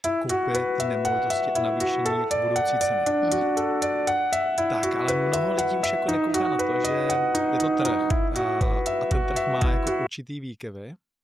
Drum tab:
HH |xxxxxxxx|xxxxxxxx|xxxxxxxx|xxxxxxxx|
BD |--------|--------|--------|--------|

HH |xxxxxxxx|
BD |o-o-o-o-|